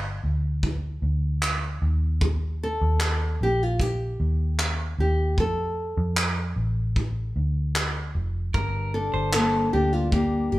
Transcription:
0.00 0.19 G1 medium
0.23 0.99 D2 medium
0.63 kick medium
1.02 1.78 D2 medium
1.42 clap medium
1.82 2.77 D#2 medium
2.21 kick loud
2.63 3.37 A4 medium
2.81 3.36 D#2 medium
3.00 clap loud
3.41 4.16 A#1 medium
3.41 3.63 G4 medium
3.63 3.81 F4 medium
3.80 4.99 G4 medium
3.80 kick medium
4.20 4.95 D#2 medium
4.59 clap medium
4.99 5.38 D#2 medium
4.99 5.40 G4 medium
5.38 5.93 F2 medium
5.38 6.14 A4 medium
5.38 kick loud
5.97 6.53 F2 medium
6.17 clap loud
6.56 7.32 A1 medium
6.96 kick medium
7.36 8.11 D2 medium
7.76 clap loud
8.15 8.51 F1 medium
8.54 9.10 G1 medium
8.54 10.58 G2 medium
8.54 8.92 A#4 medium
8.54 kick loud
8.94 9.72 D4 medium
8.94 9.31 A4 medium
9.14 9.69 G1 medium
9.14 9.70 C5 medium
9.33 10.12 A#3 medium
9.33 9.73 A4 medium
9.33 clap loud
9.73 10.48 D2 medium
9.73 10.58 D4 medium
9.73 9.93 G4 medium
9.93 10.13 F4 medium
10.12 10.58 A#3 medium
10.12 10.58 G4 medium
10.12 kick medium
10.52 10.58 G1 medium
10.52 10.58 G4 medium

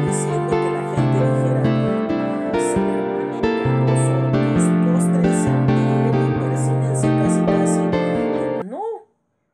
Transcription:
0.00 0.49 B3 medium
0.00 0.49 F4 medium
0.00 0.49 A4 medium
0.07 0.95 G3 medium
0.30 0.93 F4 soft
0.51 0.93 B3 medium
0.51 0.93 F4 soft
0.51 0.94 A4 medium
0.97 1.85 C3 medium
0.97 1.61 A3 medium
0.97 2.75 C4 medium
0.97 1.61 D4 soft
0.97 1.61 E4 medium
0.97 2.75 A4 medium
0.97 2.75 D5 medium
0.97 2.75 E5 medium
1.20 2.40 C5 soft
1.64 2.06 A3 medium
1.64 2.06 D4 medium
1.64 2.06 E4 medium
1.88 2.75 G3 medium
2.09 2.50 A3 medium
2.09 2.51 D4 medium
2.09 2.51 E4 medium
2.53 3.40 D4 medium
2.53 3.40 F4 medium
2.53 3.40 A#4 medium
2.76 3.43 G3 medium
2.76 4.54 A#3 medium
2.76 3.65 G4 medium
2.76 3.65 F5 medium
3.43 3.85 A#3 medium
3.43 3.85 E4 medium
3.43 3.85 A4 medium
3.65 4.53 C3 medium
3.65 6.33 D4 medium
3.65 6.33 A4 medium
3.65 4.56 C5 medium
3.65 4.56 E5 medium
3.87 4.29 A#3 medium
3.87 4.29 E4 medium
3.87 4.30 A4 medium
4.33 5.20 A3 medium
4.33 5.20 D4 medium
4.33 5.20 G4 medium
4.56 5.43 F3 medium
4.56 6.34 G4 medium
4.56 6.34 F5 medium
5.24 5.65 A3 medium
5.24 5.65 D4 medium
5.24 5.65 G4 medium
5.47 6.34 C3 medium
5.68 6.09 A3 medium
5.68 6.09 D4 medium
5.68 6.10 G4 medium
6.13 6.99 A#3 medium
6.13 6.99 D#4 medium
6.13 6.99 G4 medium
6.36 7.23 C3 medium
6.36 7.25 C4 medium
6.36 7.25 A#4 medium
6.36 7.25 D#5 medium
7.03 7.44 A3 medium
7.03 7.44 D#4 medium
7.03 7.44 G4 medium
7.25 8.13 F3 medium
7.25 8.14 D#4 medium
7.25 8.14 G4 medium
7.25 8.62 A4 medium
7.25 8.14 F5 medium
7.47 7.89 A3 medium
7.47 7.89 D#4 medium
7.47 7.89 G4 medium
7.47 8.33 D5 soft
7.92 8.62 D4 medium
7.92 8.62 A4 medium
7.92 8.62 C5 medium
8.15 8.62 A#3 medium
8.15 8.62 C5 medium
8.15 8.62 D5 medium

